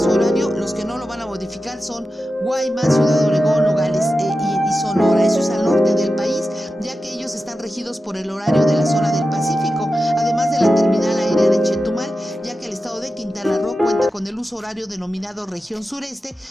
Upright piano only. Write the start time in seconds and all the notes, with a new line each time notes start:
0.00 F3 G#3 C4
0.05 D#4 F#4
0.13 G4
2.83 D#3 A#3 C4
2.88 D3 G4
4.95 F#3 A3 C#4 E4
5.00 G#4
5.65 F3 G#3 C4
5.71 D#4 G4
8.47 D#3 A#3 C4
8.53 D3 G4
10.61 F#3 A3 C#4 E4 G#4
11.29 F3 G#3 C4
11.35 D#4 G4
13.44 D#4 G4
13.79 F4 G#4
13.99 G#4 C5